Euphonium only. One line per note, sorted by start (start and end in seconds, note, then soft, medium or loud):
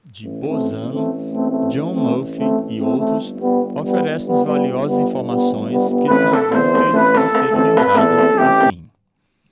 0.48 0.68 A3 soft
0.93 1.12 A3 soft
1.32 1.50 A3 soft
1.51 1.70 A3 soft
1.95 2.14 A3 soft
2.39 2.58 A3 medium
2.80 2.97 A3 soft
2.98 3.17 A3 medium
3.41 3.60 G3 soft
3.83 4.03 G3 soft
4.26 4.44 G3 soft
4.45 4.64 G3 soft
4.89 5.07 G3 soft
5.30 5.48 G3 soft
5.71 5.89 G3 soft
5.89 6.08 G3 soft
6.09 6.18 A3 medium
6.33 6.40 A3 medium
6.52 6.61 A3 medium
6.74 6.82 A3 medium
6.93 7.02 A3 medium
7.13 7.21 A3 medium
7.33 7.40 A3 medium
7.50 7.60 A3 medium
7.74 7.82 A3 medium
7.94 8.04 A3 medium
8.18 8.26 A3 medium
8.38 8.46 A3 medium
8.60 8.67 A3 medium